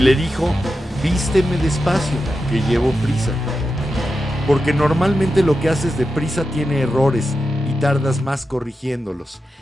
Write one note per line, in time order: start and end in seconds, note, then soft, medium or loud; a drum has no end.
0.00 0.12 G#1 medium
0.00 0.13 G#2 loud
0.14 0.44 C#1 medium
0.14 0.39 C#2 medium
0.30 open hi-hat medium
0.46 0.61 G1 loud
0.46 0.61 G2 loud
0.46 kick loud
0.62 0.92 C#1 medium
0.62 0.89 C#2 medium
0.62 snare loud
0.62 open hi-hat medium
0.94 1.10 C#1 medium
0.94 1.09 C#2 medium
0.94 snare soft
0.94 open hi-hat medium
1.11 1.56 C#1 loud
1.11 1.59 C#2 loud
1.11 kick loud
1.27 kick loud
1.27 open hi-hat medium
1.59 2.21 D1 loud
1.59 2.24 D2 loud
1.59 kick loud
1.59 open hi-hat medium
1.79 snare soft
1.93 snare loud
1.93 open hi-hat medium
2.24 2.41 E1 loud
2.24 2.41 E2 loud
2.24 kick loud
2.24 open hi-hat medium
2.41 2.73 C#1 loud
2.41 2.74 C#2 loud
2.60 open hi-hat medium
2.74 2.91 E1 medium
2.74 2.91 E2 loud
2.74 kick loud
2.91 3.23 A1 loud
2.91 3.24 A2 loud
2.91 open hi-hat medium
3.24 3.73 B1 medium
3.24 3.74 B2 loud
3.24 kick medium
3.47 snare medium
3.60 kick medium
3.75 3.92 D1 loud
3.75 3.91 D2 loud
3.75 floor tom medium
3.91 8.12 C#1 loud
3.91 8.13 C#2 medium
3.91 8.14 G#2 loud
3.91 8.14 C#3 loud
3.91 8.15 G#3 loud
3.91 kick loud
3.91 crash medium
3.96 8.17 E4 loud
3.96 snare loud